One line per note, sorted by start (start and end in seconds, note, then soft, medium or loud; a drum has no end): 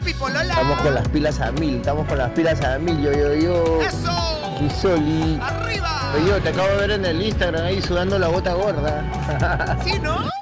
0.00 0.22 B1 medium
0.00 1.82 B2 medium
0.00 3.88 C#3 medium
0.00 3.88 F#3 medium
0.00 1.82 C#4 medium
0.00 3.88 F#4 medium
0.00 kick loud
0.00 closed hi-hat medium
0.00 crash medium
0.26 1.56 F#3 soft
0.26 0.78 B3 soft
0.26 1.56 C#4 medium
0.26 closed hi-hat medium
0.26 floor tom medium
0.41 0.51 B1 medium
0.53 0.74 B1 medium
0.53 kick loud
0.53 snare loud
0.53 closed hi-hat medium
0.77 1.00 C#2 medium
0.77 1.54 B3 medium
0.77 1.59 B4 medium
0.77 closed hi-hat medium
0.77 floor tom medium
1.05 1.27 B1 loud
1.05 kick loud
1.05 closed hi-hat medium
1.31 1.53 B1 medium
1.31 closed hi-hat medium
1.46 snare soft
1.56 1.79 B1 medium
1.56 1.81 F#3 soft
1.56 1.81 B3 soft
1.56 2.06 C#4 medium
1.56 2.05 C#5 medium
1.56 kick loud
1.56 snare loud
1.56 closed hi-hat medium
1.84 2.27 F#1 medium
1.84 3.90 A3 medium
1.84 6.23 E4 medium
1.84 closed hi-hat medium
1.98 floor tom medium
2.08 2.84 E3 medium
2.08 2.84 A3 soft
2.08 2.84 C#4 medium
2.08 2.84 E4 medium
2.08 2.90 E5 medium
2.08 kick loud
2.08 closed hi-hat medium
2.36 closed hi-hat medium
2.36 floor tom medium
2.50 2.60 F#1 medium
2.62 2.83 F#1 medium
2.62 kick loud
2.62 snare loud
2.62 closed hi-hat medium
2.87 3.10 F#1 medium
2.87 3.13 F#4 medium
2.87 3.12 F#5 medium
2.87 closed hi-hat medium
2.87 floor tom medium
3.13 3.36 F#1 medium
3.13 3.89 F#4 medium
3.13 3.88 F#5 loud
3.13 kick loud
3.13 closed hi-hat medium
3.41 3.62 F#1 medium
3.41 closed hi-hat medium
3.55 snare soft
3.66 3.88 F#1 loud
3.66 kick loud
3.66 snare loud
3.66 closed hi-hat medium
3.92 4.35 G1 medium
3.92 6.25 B2 medium
3.92 4.67 E3 medium
3.92 6.25 E3 medium
3.92 6.25 G3 medium
3.92 4.67 G3 soft
3.92 4.67 B3 medium
3.92 6.25 G4 medium
3.92 closed hi-hat medium
4.07 floor tom medium
4.17 4.25 A4 medium
4.17 4.23 A5 loud
4.17 kick loud
4.17 closed hi-hat medium
4.43 4.69 G4 medium
4.43 4.68 G5 medium
4.43 closed hi-hat medium
4.43 floor tom medium
4.59 4.69 G1 medium
4.70 4.92 G1 medium
4.70 4.94 E3 soft
4.70 4.95 G3 soft
4.70 4.95 B3 medium
4.70 4.96 F#4 medium
4.70 4.97 F#5 medium
4.70 kick loud
4.70 snare loud
4.70 closed hi-hat medium
4.96 5.18 G1 medium
4.96 5.04 G4 medium
4.96 5.02 G5 medium
4.96 closed hi-hat medium
4.96 floor tom medium
5.22 5.44 G1 loud
5.22 5.48 G4 medium
5.22 5.49 G5 loud
5.22 kick loud
5.22 closed hi-hat medium
5.48 5.71 G1 medium
5.48 5.98 E4 medium
5.48 6.02 E5 loud
5.48 closed hi-hat medium
5.63 snare soft
5.74 5.96 G1 loud
5.74 kick loud
5.74 snare loud
5.74 closed hi-hat medium
6.00 6.22 G1 medium
6.00 6.26 C#4 medium
6.00 6.49 C#5 medium
6.00 closed hi-hat medium
6.16 floor tom medium
6.27 6.49 F#1 medium
6.27 8.34 A#2 medium
6.27 8.34 C#3 medium
6.27 7.04 F#3 medium
6.27 10.15 F#3 medium
6.27 7.04 A#3 soft
6.27 10.15 C#4 medium
6.27 6.52 C#4 medium
6.27 10.18 F#4 medium
6.27 kick loud
6.27 closed hi-hat medium
6.52 7.04 C#4 medium
6.52 7.53 C#5 medium
6.52 closed hi-hat medium
6.52 floor tom medium
6.68 6.77 F#1 medium
6.79 7.01 F#1 loud
6.79 kick loud
6.79 snare loud
6.79 closed hi-hat medium
7.05 7.27 G1 medium
7.05 7.29 F#3 soft
7.05 7.29 A#3 soft
7.05 7.29 C#4 medium
7.05 closed hi-hat medium
7.05 floor tom medium
7.31 7.53 F#1 loud
7.31 kick loud
7.31 closed hi-hat medium
7.57 7.79 F#1 medium
7.57 closed hi-hat medium
7.57 floor tom medium
7.72 snare soft
7.83 8.05 F#1 loud
7.83 kick loud
7.83 snare loud
7.83 closed hi-hat medium
8.10 8.31 F#1 medium
8.10 closed hi-hat medium
8.24 closed hi-hat soft
8.24 floor tom medium
8.34 8.58 B1 medium
8.34 10.17 B2 medium
8.34 10.18 C#3 medium
8.34 9.10 F#3 medium
8.34 9.10 B3 soft
8.34 9.11 C#4 medium
8.34 8.61 A4 medium
8.34 8.59 A5 loud
8.34 kick loud
8.34 closed hi-hat medium
8.60 8.87 G4 medium
8.60 8.88 G5 medium
8.60 closed hi-hat medium
8.60 floor tom medium
8.77 8.86 B1 medium
8.86 8.95 F#4 medium
8.86 8.93 F#5 medium
8.86 kick loud
8.86 snare loud
8.86 closed hi-hat medium
9.12 9.36 C#2 medium
9.12 9.89 F#4 medium
9.12 9.94 F#5 medium
9.12 closed hi-hat medium
9.12 floor tom medium
9.40 9.62 B1 loud
9.40 kick loud
9.40 closed hi-hat medium
9.67 9.88 B1 loud
9.67 closed hi-hat medium
9.81 snare soft
9.90 10.18 A4 medium
9.90 10.18 A5 loud
9.90 kick loud
9.90 snare loud
9.90 closed hi-hat medium